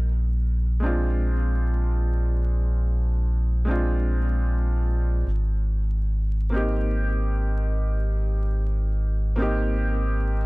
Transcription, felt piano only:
0.80 3.62 G#3 medium
0.80 3.63 C4 medium
0.80 3.64 D4 medium
0.86 3.65 F4 medium
3.65 5.23 G#3 medium
3.65 5.24 C4 medium
3.69 5.25 D4 medium
3.69 5.26 F4 medium
6.50 9.33 A#3 medium
6.50 9.34 C4 medium
6.54 9.35 D#4 medium
6.54 9.36 G4 medium
9.36 10.41 A#3 medium
9.36 10.42 C4 medium
9.36 10.43 D#4 medium
9.42 10.44 G4 medium

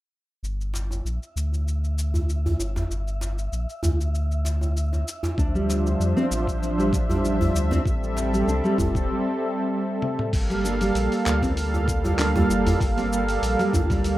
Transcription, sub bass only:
0.43 1.01 G1 medium
1.05 1.19 A#1 medium
1.36 2.56 D2 medium
2.59 2.86 G1 medium
2.90 3.49 G1 medium
3.52 3.66 A#1 medium
3.83 5.03 D2 medium
5.38 5.96 D2 medium
6.00 6.14 F2 medium
6.31 7.51 A1 medium
7.55 7.81 D2 medium
7.86 8.44 A1 loud
8.47 8.61 C2 medium
8.78 9.09 E1 medium
10.33 10.91 G1 medium
10.95 11.09 A#1 medium
11.26 12.46 D2 medium
12.50 12.76 G1 medium
12.81 13.39 G1 medium
13.42 13.56 A#1 medium
13.73 14.18 D2 medium

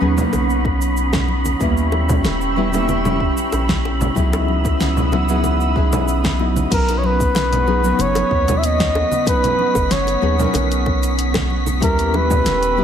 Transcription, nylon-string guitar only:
0.00 0.14 F#3 medium
0.00 0.14 B3 medium
0.00 0.14 C#4 medium
0.00 0.14 D#4 medium
0.00 0.14 G#4 medium
0.17 1.57 F#3 medium
0.17 1.58 A#3 medium
0.17 1.57 B3 medium
0.17 1.58 D#4 medium
1.60 2.52 G3 medium
1.60 2.54 A#3 loud
1.60 2.53 B3 medium
1.60 2.53 C#4 medium
1.60 2.54 E4 medium
2.56 2.69 G3 medium
2.56 2.69 B3 medium
2.56 2.70 C#4 medium
2.56 2.70 E4 medium
2.56 2.70 G4 medium
2.72 4.12 G3 medium
2.72 4.14 A#3 medium
2.72 4.12 B3 medium
2.72 4.13 C#4 medium
2.72 4.13 E4 medium
4.15 5.08 F#3 medium
4.15 5.08 B3 medium
4.15 5.08 D#4 medium
4.15 5.09 E4 medium
4.15 5.09 G#4 loud
5.12 5.24 F#3 medium
5.12 5.25 B3 medium
5.12 5.25 D#4 medium
5.12 5.25 E4 medium
5.12 5.25 F#4 medium
5.28 5.73 F#3 medium
5.28 5.73 B3 medium
5.28 5.73 D#4 medium
5.28 5.73 E4 medium
5.28 5.74 G#4 medium
5.76 6.36 F#3 medium
5.76 6.36 B3 medium
5.76 6.36 D#4 medium
5.76 6.37 E4 medium
5.76 6.37 G#4 loud
6.39 6.68 F#3 medium
6.39 6.68 B3 medium
6.39 6.68 D#4 medium
6.39 6.68 E4 medium
6.39 6.69 G#4 medium
6.70 7.63 F#3 medium
6.70 7.63 B3 medium
6.70 7.64 C#4 medium
6.70 7.64 D#4 medium
6.70 7.65 B4 medium
7.67 7.80 F#3 medium
7.67 7.80 B3 medium
7.67 7.80 C#4 medium
7.67 7.80 D#4 medium
7.67 7.81 G#4 medium
7.83 9.23 F#3 medium
7.83 9.23 B3 medium
7.83 9.23 C#4 medium
7.83 9.24 D#4 medium
7.83 9.24 A#4 medium
9.25 10.18 F#3 medium
9.25 10.18 B3 medium
9.25 10.19 C#4 medium
9.25 10.19 D#4 medium
9.25 10.20 B4 medium
10.21 10.35 F#3 medium
10.21 10.35 B3 medium
10.21 10.35 C#4 medium
10.21 10.35 D#4 medium
10.21 10.35 G#4 medium
10.38 11.78 F#3 medium
10.38 11.78 B3 medium
10.38 11.79 C#4 medium
10.38 11.79 D#4 medium
10.38 11.79 A#4 medium
11.80 12.73 G3 medium
11.80 12.74 B3 medium
11.80 12.74 C#4 medium
11.80 12.75 E4 medium
11.80 12.75 G4 medium
12.77 12.84 G3 medium
12.77 12.84 B3 medium
12.77 12.84 C#4 medium
12.77 12.84 E4 medium
12.77 12.84 G4 medium

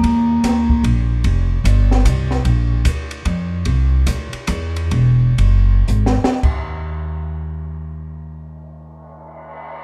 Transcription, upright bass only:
0.03 0.42 D#2 medium
0.44 0.83 D2 medium
0.84 1.23 A#1 medium
1.24 1.63 F1 medium
1.64 2.03 G1 medium
2.05 2.44 C2 medium
2.45 2.84 A#1 medium
2.85 3.24 D2 medium
3.25 3.65 F2 medium
3.66 4.06 C2 medium
4.07 4.32 D2 medium
4.33 muted upright bass stroke soft
4.48 4.91 E2 medium
4.91 5.37 E1 medium
5.38 5.87 F#1 medium
5.88 6.21 G#1 medium
6.23 muted upright bass stroke soft
6.43 9.83 D#2 medium

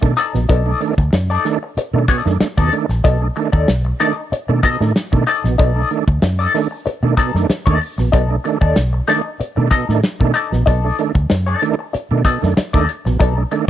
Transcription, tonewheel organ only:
0.02 0.14 D#3 medium
0.02 0.14 A3 medium
0.02 0.14 D4 medium
0.34 0.46 B2 medium
0.49 0.63 B2 medium
0.66 0.72 A3 soft
0.66 0.72 D4 soft
0.80 0.94 D#3 medium
0.80 0.94 A3 medium
0.80 0.95 D4 medium
1.45 1.58 D#3 loud
1.45 1.58 A3 medium
1.45 1.59 D4 loud
1.93 2.06 D#3 medium
1.93 2.06 A3 medium
1.93 2.06 D4 medium
2.09 2.22 B2 medium
2.25 2.37 D#3 medium
2.25 2.37 A3 medium
2.25 2.38 D4 medium
2.41 2.48 A3 soft
2.41 2.48 D4 soft
2.58 2.70 B2 medium
2.72 2.86 D#3 medium
2.72 2.86 A3 medium
2.72 2.86 D4 medium
3.04 3.18 B2 medium
3.22 3.28 A3 soft
3.22 3.28 D4 soft
3.36 3.50 D#3 medium
3.36 3.50 A3 medium
3.36 3.50 D4 medium
4.00 4.13 D#3 loud
4.00 4.14 A3 medium
4.00 4.14 D4 loud
4.49 4.61 D#3 medium
4.49 4.61 A3 medium
4.49 4.61 D4 medium
4.64 4.77 B2 medium
4.81 4.92 D#3 medium
4.81 4.93 A3 medium
4.81 4.93 D4 medium
5.12 5.24 D#3 medium
5.12 5.24 A3 medium
5.12 5.24 D4 medium
5.44 5.56 B2 medium
5.59 5.72 B2 medium
5.76 5.82 A3 soft
5.76 5.82 D4 soft
5.91 6.04 D#3 medium
5.91 6.04 A3 medium
5.91 6.04 D4 medium
6.54 6.68 D#3 medium
6.54 6.68 A3 medium
6.54 6.68 D4 loud
7.03 7.15 D#3 medium
7.03 7.15 A3 medium
7.03 7.15 D4 medium
7.19 7.32 B2 medium
7.36 7.47 D#3 medium
7.36 7.47 A3 medium
7.36 7.47 D4 medium
7.67 7.78 D#3 medium
7.67 7.78 A3 medium
7.67 7.79 D4 medium
7.99 8.10 B2 medium
8.14 8.27 B2 medium
8.30 8.36 A3 soft
8.30 8.36 D4 medium
8.45 8.58 D#3 medium
8.45 8.58 A3 medium
8.45 8.58 D4 medium
9.08 9.22 D#3 medium
9.08 9.22 A3 medium
9.08 9.22 D4 loud
9.57 9.69 D#3 medium
9.57 9.69 A3 medium
9.57 9.69 D4 medium
9.72 9.85 B2 medium
9.89 10.00 D#3 medium
9.89 10.01 A3 medium
9.89 10.01 D4 medium
10.21 10.32 D#3 medium
10.21 10.32 A3 medium
10.21 10.32 D4 medium
10.52 10.64 B2 medium
10.68 10.80 B2 medium
10.85 10.90 A3 soft
10.85 10.90 D4 soft
10.99 11.12 D#3 medium
10.99 11.12 A3 medium
10.99 11.12 D4 medium
11.62 11.75 D#3 medium
11.62 11.75 A3 medium
11.62 11.75 D4 loud
12.11 12.22 D#3 medium
12.11 12.22 A3 medium
12.11 12.23 D4 medium
12.25 12.38 B2 medium
12.42 12.54 D#3 medium
12.42 12.54 A3 medium
12.42 12.54 D4 medium
12.74 12.86 D#3 medium
12.74 12.86 A3 medium
12.74 12.86 D4 medium
13.06 13.17 B2 medium
13.20 13.33 B2 medium
13.38 13.43 A3 soft
13.38 13.43 D4 soft
13.52 13.65 D#3 medium
13.52 13.65 A3 medium
13.52 13.65 D4 loud

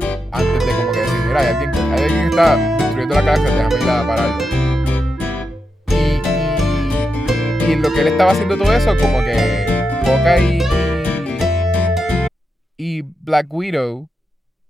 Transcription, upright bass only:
0.00 0.30 G1 medium
0.34 0.62 F1 medium
0.69 0.99 A1 medium
1.04 1.33 B1 medium
1.39 1.68 C2 medium
1.73 2.28 D2 medium
2.43 2.98 A1 medium
3.13 3.68 G1 medium
3.81 4.36 D2 medium
4.51 5.06 C2 medium
5.20 5.47 G1 medium
5.88 6.15 F1 medium
6.22 6.51 F1 medium
6.57 6.86 G1 medium
6.91 7.21 A1 medium
7.26 7.81 A#1 medium
7.94 8.50 F2 medium
8.63 9.19 F1 medium
9.32 9.62 A1 medium
9.67 9.96 A#1 medium
10.01 10.29 C2 medium
10.35 10.65 C2 medium
10.70 10.99 D2 medium
11.05 11.34 E2 medium
11.39 11.94 F2 medium
12.08 12.28 C2 medium

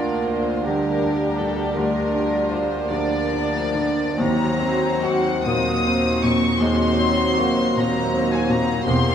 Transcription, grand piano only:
0.00 1.73 D2 soft
0.00 0.52 D4 soft
0.31 0.89 F4 soft
0.67 1.25 D3 soft
1.03 1.62 D4 soft
1.41 2.00 D3 soft
1.77 4.16 D2 soft
2.14 2.75 D4 soft
2.52 3.15 F4 soft
2.91 3.59 D3 soft
3.33 4.03 D4 soft
3.75 4.19 D3 soft
4.18 6.57 D#2 medium
4.59 5.29 C4 soft
5.03 5.71 F#4 soft
5.46 6.09 A#2 soft
5.86 6.47 C4 soft
6.23 6.84 A#2 soft
6.60 8.83 D#2 medium
6.98 7.61 C4 soft
7.36 7.99 F#4 soft
7.76 8.36 A#2 soft
8.14 8.73 C4 soft
8.49 8.87 A#2 soft
8.87 9.14 E2 medium

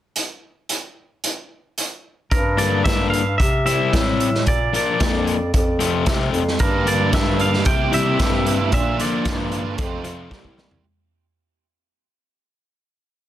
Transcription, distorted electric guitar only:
2.57 2.84 D3 medium
2.57 2.85 G3 medium
2.57 2.85 A#3 medium
2.57 2.85 D4 medium
2.85 3.20 D3 medium
2.85 3.20 G3 medium
2.85 3.20 A#3 medium
2.85 3.21 D4 medium
3.66 3.92 C3 medium
3.66 3.92 G3 medium
3.66 3.92 C4 medium
3.66 3.92 E4 medium
3.93 4.28 C3 medium
3.93 4.28 G3 medium
3.93 4.28 C4 medium
3.93 4.28 E4 medium
4.73 4.99 A#2 medium
4.73 4.99 F3 medium
4.73 5.00 A#3 medium
4.73 5.00 D4 medium
5.00 5.35 A#2 medium
5.00 5.35 F3 medium
5.00 5.35 A#3 medium
5.00 5.35 D4 medium
5.79 6.04 C3 medium
5.79 6.04 F3 medium
5.79 6.05 A3 medium
5.79 6.06 C4 medium
6.06 6.41 C3 medium
6.06 6.41 F3 medium
6.06 6.41 A3 medium
6.06 6.41 C4 medium
6.85 7.12 D3 medium
6.85 7.12 G3 medium
6.85 7.13 A#3 medium
6.85 7.13 D4 medium
7.13 7.48 D3 medium
7.13 7.48 G3 medium
7.13 7.48 A#3 medium
7.13 7.48 D4 medium
7.92 8.18 C3 medium
7.92 8.18 G3 medium
7.92 8.19 C4 medium
7.92 8.19 E4 medium
8.19 8.54 C3 medium
8.19 8.54 G3 medium
8.19 8.54 C4 medium
8.19 8.54 E4 medium
9.00 9.24 D3 medium
9.00 9.25 F3 medium
9.00 9.25 A#3 medium
9.00 9.26 F4 medium
9.26 9.60 D3 medium
9.26 9.60 F3 medium
9.26 9.60 A#3 medium
9.26 9.60 F4 medium
10.04 10.30 F3 medium
10.04 10.30 A3 medium
10.04 10.30 C4 medium
10.04 10.30 F4 medium
10.30 10.65 E3 medium
10.30 10.65 G3 medium
10.30 10.65 C4 medium
10.30 10.65 E4 medium

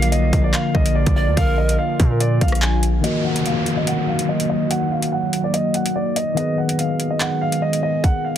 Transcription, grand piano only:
0.00 0.11 F5 medium
0.12 0.42 D#5 medium
0.44 0.53 D5 medium
0.54 0.73 F5 medium
0.74 0.94 D#5 medium
0.95 1.15 D5 medium
1.16 1.36 D5 medium
1.37 1.57 F5 loud
1.58 1.78 D#5 medium
1.79 2.09 F5 medium
2.11 2.20 A#4 medium
2.21 2.40 D5 medium
2.41 2.61 F5 medium
2.62 2.82 G#5 medium
3.04 3.23 D#5 medium
3.25 3.44 F#5 medium
3.45 3.75 F5 medium
3.77 3.87 D#5 medium
3.87 4.07 F#5 medium
4.08 4.28 F5 medium
4.29 4.48 D#5 medium
4.50 4.69 D#5 medium
4.71 4.90 F#5 loud
4.91 5.11 F5 medium
5.12 5.42 F#5 medium
5.44 5.53 D5 medium
5.54 5.73 D#5 medium
5.75 5.94 F#5 medium
5.96 6.15 D5 medium
6.16 6.35 D#5 medium
6.37 6.57 D#5 loud
6.58 6.78 F#5 medium
6.79 7.09 F5 medium
7.11 7.20 D#5 medium
7.21 7.40 F#5 medium
7.41 7.61 F5 medium
7.62 7.81 D#5 medium
7.83 8.03 D#5 medium
8.04 8.23 F#5 loud
8.25 8.37 F5 medium

